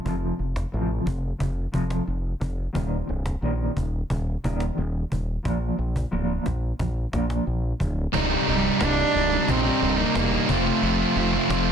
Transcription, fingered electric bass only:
0.05 F1
0.39 F1
0.74 A1
1.06 F1
1.40 F1
1.74 F1
2.07 F1
2.41 F1
2.75 D#1
3.09 C1
3.42 A#1
3.76 D#1
4.10 D#1
4.44 D#1
4.78 D#1
5.12 D#1
5.45 A#1
5.79 A#1
6.12 D1
6.46 A#1
6.79 A#1
7.13 A#1
7.47 A#1
7.81 D1
8.14 C1
8.47 C1
8.81 C1
9.16 C1
9.49 A#1
9.82 C1
10.15 E1
10.49 F1
10.82 F1
11.16 F1
11.49 F1

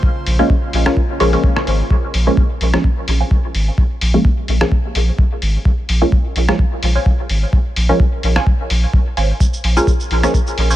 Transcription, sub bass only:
0.27 A#1
0.73 A#1
1.20 A#1
1.67 G#1
2.14 A#1
2.61 A#1
3.08 A#1
3.55 G#1
4.01 A#1
4.48 A#1
4.95 A#1
5.42 G#1
5.89 A#1
6.36 A#1
6.83 A#1
7.30 G#1
7.76 A#1
8.23 A#1
8.70 A#1
9.17 G#1
9.64 A#1
10.11 A#1
10.58 A#1

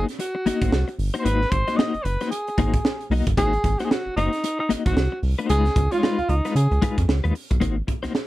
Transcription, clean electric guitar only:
0.19 muted clean electric guitar stroke
0.35 muted clean electric guitar stroke
0.46 A#3 D#4 F#4 D#5
0.62 A#3 D#4 F#4 C5
0.72 muted clean electric guitar stroke
0.88 muted clean electric guitar stroke
1.14 A#3 D#4 F#4 C5
1.25 A#3 D#4 F#4 C5
1.51 muted clean electric guitar stroke
1.68 A#3 D#4 F#4 D#5
1.78 A#3 D#4 F#4 C5
2.06 muted clean electric guitar stroke
2.21 A#3 D#4 F#4 C5
2.32 muted clean electric guitar stroke
2.48 muted clean electric guitar stroke
2.58 A#3 D#4 F#4 C5
2.85 muted clean electric guitar stroke
3.11 A#3 D#4 F#4 D#5
3.37 A#3 D#4 F#4 C5
3.54 muted clean electric guitar stroke
3.65 muted clean electric guitar stroke
3.80 A#3 D#4 F#4 C5
3.91 muted clean electric guitar stroke
4.17 A#3 D#4 F#4 C5
4.44 muted clean electric guitar stroke
4.59 muted clean electric guitar stroke
4.69 A#3 D#4 F#4 D#5
4.86 A#3 D#4 F#4 C5
4.96 muted clean electric guitar stroke
5.12 muted clean electric guitar stroke
5.39 A#3 D#4 F#4 C5
5.50 G#3 D#4 F4 B4
5.77 muted clean electric guitar stroke
5.92 G#3 D#4 F4 C#5
6.03 G#3 D#4 F4 B4
6.30 muted clean electric guitar stroke
6.45 G#3 D#4 F4 B4
6.56 muted clean electric guitar stroke
6.72 muted clean electric guitar stroke
6.82 G#3 D#4 F4 B4
7.08 muted clean electric guitar stroke
7.24 G#3 D#4 F4 B4
7.34 muted clean electric guitar stroke
7.51 muted clean electric guitar stroke
7.60 A#3 D#4 F#4 C5
7.76 muted clean electric guitar stroke
7.87 muted clean electric guitar stroke
8.03 A#3 D#4 F#4 C5
8.14 muted clean electric guitar stroke

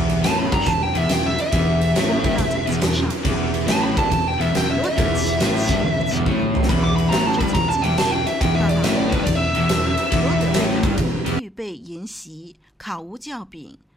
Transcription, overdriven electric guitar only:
Already playing: E2
0.23 A2
0.52 G2
0.67 E2
0.95 E2
1.09 E2
1.53 E2
1.96 A2
2.24 G2
2.38 E2
2.67 E2
2.81 E2
3.25 E2
3.67 A2
3.96 G2
4.11 E2
4.39 E2
4.53 E2
4.97 E2
5.40 A2
5.70 G2
5.85 E2
6.12 E2
6.26 A2
6.68 E2
7.11 A2
7.40 G2
7.55 E2
7.84 E2
7.98 E2
8.42 E2
8.84 A2
9.13 G2
9.27 E2
9.56 E2
9.69 E2
10.12 E2
10.56 A2
10.83 G2
10.99 E2
11.26 E2

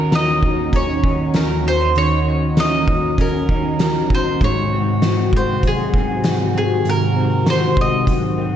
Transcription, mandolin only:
Already playing: A#4
0.15 D#5
0.76 C#5
1.37 A#4
1.68 C5
1.98 C#5
2.60 D#5
3.21 A#4
4.15 C5
4.44 C#5
5.36 C5
5.67 G#4
6.58 G#4
6.89 A#4
7.50 C5
7.81 D#5

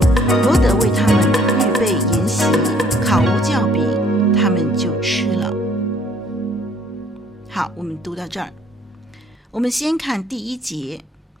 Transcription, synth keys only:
Already playing: G#2 B3 D#4 F#4 A#4 C#5 D#5
0.27 G#2 B3 D#4 F#4 A#4 D#5
1.07 G#2 B3 D#4 F#4 A#4 C#5
1.33 G#2 B3 D#4 F#4 A#4 C#5
2.38 G#2 B3 D#4 F#4 A#4 C#5
3.11 G#2 B3
3.17 D#4 F#4
3.23 A#4 C#5

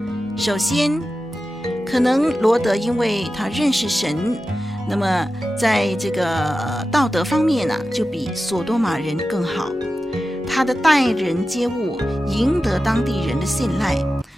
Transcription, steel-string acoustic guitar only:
Already playing: G#2 G#3 B3 A#4
0.07 D#4
0.38 A#4
0.70 E3
1.00 B3
1.33 G#4
1.64 F#3
1.96 E4
2.28 G#4
2.58 E3
2.90 B3
3.22 G#4
3.52 F#3
3.84 E4
4.17 G#4
4.47 G#2
4.78 B3
5.41 G#3
5.73 D#4
6.35 G#2
6.66 B3
7.30 G#3
7.62 D#4
8.26 F#3
8.56 C#4
8.87 A#4
9.18 C#4
9.50 F#4
9.81 A#4
10.13 F#3
10.44 C#4
10.75 A#4
11.06 C#4
11.36 F#4
11.68 A#4
11.99 C#3
12.31 D#4
12.63 G#4
12.95 C#4
13.26 D#4
13.58 C#4
13.90 C#3

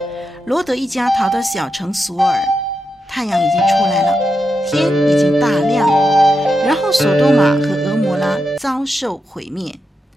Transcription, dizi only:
1.06 G5
2.19 G5
3.32 F5
3.61 G5
4.00 F5 G5
4.19 C5
4.76 D5
4.81 C5
4.90 D5
5.33 D5
5.61 F5
5.81 A#5
5.89 G5
6.46 C5
7.03 D5
7.60 D5
8.02 C5
8.16 D5
8.45 D5

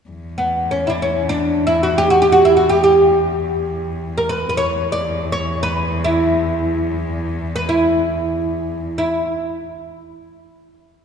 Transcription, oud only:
0.38 B3
0.71 C#4
0.87 D4 E4
1.02 C#4
1.29 D4
1.67 E4
1.83 F#4
1.98 G4
2.10 F#4
2.22 G4
2.32 F#4
2.45 E4
2.57 F#4
2.69 G4
2.84 G4
4.18 A#4
4.29 B4
4.49 B4
4.57 C#5
4.92 D5
5.32 C#5
5.63 B4
6.04 E4
7.56 B4
7.69 E4
8.98 E4

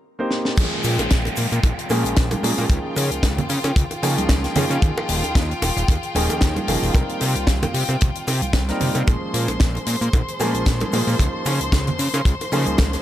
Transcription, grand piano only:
0.19 A#3 C4 D#4 G4 C5
0.57 F3 G#3 A#3 C#4 G#4
1.90 F3 G#3 A#3 C#4 G#4
2.43 F3 G#3 A#3 C#4 G#4
2.69 F3 A#3 C#4
4.02 F3 A#3 C#4 D#4 G#4
4.55 F3 A#3 C#4 D#4 G#4
4.81 F3 G#4
6.15 F3 A#3 C#4 D#4 G#4
6.68 F3 A#3 C#4 D#4 G#4
6.94 G3 A#3 C4 D#4 A#4
8.68 G3 A#3 C4 D#4 A#4
9.06 F3 G#3 A#3 C#4 G#4
10.40 F3 G#3 A#3 C#4 G#4
10.92 F3 G#3 A#3 C#4 G#4
11.19 F3 A#3 C#4 D#4
12.52 F3 A#3 C#4 D#4 G#4

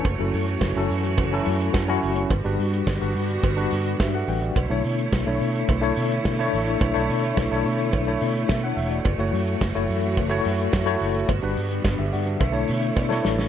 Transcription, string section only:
Already playing: A3 C#5
0.05 E3 F#4
2.31 D3 G3 B3 F#4
4.56 D3 A3 E4 C#5
9.05 E3 F#4
11.29 D3 G3 B3
12.40 A3 E4 C#5

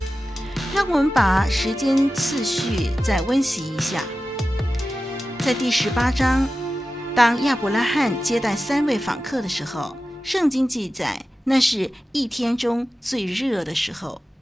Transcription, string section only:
Already playing: D2 D3 A3 F4 A4
1.37 G2 A#3 G4 D5
2.98 A2 A3 C4 F4 C5
4.59 A#2 A#3 D4 F5
6.20 D3 D4 F4 A4 A5

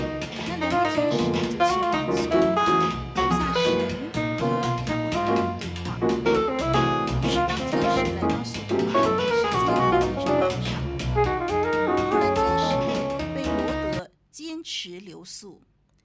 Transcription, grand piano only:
1.10 D3 G#3 A#3 B3 F4
2.07 D#3 F#3 G#3 C#4 F4
2.33 E3 F#3 A3 C#4 F#4
2.67 E3 F#3 A3 C#4 F#4
3.65 E3 G#3 A#3 D#4 F#4
4.40 D#3 A#3 B3 C#4 F4
5.27 F3 G#3 A#3 C#4 F#4
6.01 F3 G#3 A#3 C#4 F#4
6.25 E3 A3 C4 D4 F#4
6.74 E3 A3 C4 D4 F#4
7.23 D#3 G#3 C4 C#4 F4
7.72 D#3 G#3 C4 C#4 F4
8.22 E3 G#3 A#3 C#4 G#4
8.70 F#3 A3 B3 C#4 G4
8.94 F#3 A3 B3 C#4 E4
9.68 F#3 G#3 B3 D#4 G#4
9.92 F#3 G#3 B3 D#4 F#4
10.26 F#3 C#4 D4 E4 G#4
11.88 F#3 C#4 D#4 F4 G#4
12.12 F#3 A3 C#4 E4 G#4
12.62 G#3 B3 C#4 D#4 A4
12.86 G#3 B3 C#4 D#4 A4
13.46 G#3 B3 C#4 E4 B4

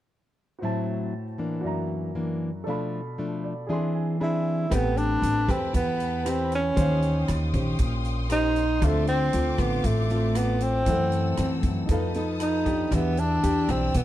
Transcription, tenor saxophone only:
4.23 E4
4.74 B3
4.98 D4
5.52 C4
5.76 B3
6.28 C4
6.55 C#4
8.32 D#4
8.85 A3
9.08 C4
9.60 B3
9.86 A3
10.37 B3
10.63 C4
12.42 D#4
12.94 B3
13.20 D4
13.71 C4
13.97 B3

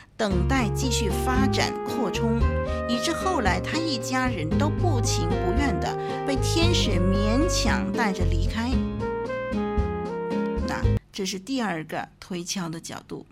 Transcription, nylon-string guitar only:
0.30 C#3 A#3 D#4 F4
1.09 A#3 D#4 F4
1.36 G#3
1.88 A#3 D#4 F4
2.40 D#3 C#4 G4 C5
3.21 C#4 G4 C5
3.47 A#2
3.73 C#4 G4 C5
4.51 G#3 C4 G4 A#4
5.30 C4 G4 A#4
5.56 D#3
6.09 C4 G4 A#4
6.61 G3 C#4 F4 C5
7.41 C#4 F4
7.68 G3
7.94 C4 D#4 A4
8.73 A#2 G#3 C#4 D#4
9.52 G#3 C#4 D#4
9.79 F3
10.30 G#3 C#4 D#4
10.84 G#3 C4 G4 A#4

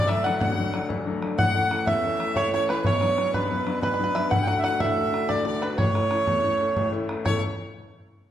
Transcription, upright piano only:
Already playing: D1 D2
0.09 F#3 A3 D4
0.25 F#3 A3 D4
0.41 A1
0.57 F#3 A3 D4
0.73 F#3 A3 D4
0.89 D1 D2
1.06 F#3 A3 D4
1.21 F#3 A3 D4
1.39 A1 A2
1.55 E3 A3 C#4
1.71 E3 A3 C#4
1.88 E2
2.04 E3 A3 C#4
2.19 E3 A3 C#4
2.36 A1 A2
2.53 E3 A3 C#4
2.69 E3 A3 C#4
2.85 B1 B2
3.01 F#3 B3 D4
3.17 F#3 B3 D4
3.34 F#2
3.50 F#3 B3 D4
3.66 F#3 B3 D4
3.82 B1 B2
3.99 F#3 B3 D4
4.15 F#3 B3 D4
4.32 D2 D3
4.47 A3 D4 F#4
4.65 A3 D4 F#4
4.81 A2
4.96 A3 D4 F#4
5.12 A3 D4 F#4
5.29 D2 D3
5.45 A3 D4 F#4
5.62 A3 D4 F#4
5.78 A1 A2
5.95 A3 C#4 E4
6.11 A3 C#4 E4
6.27 E2
6.43 A3 C#4 E4
6.60 A3 C#4 E4
6.77 A1 A2
6.92 A3 C#4 E4
7.09 A3 C#4 E4
7.24 A1 E2 C#3 A3 E4 A4

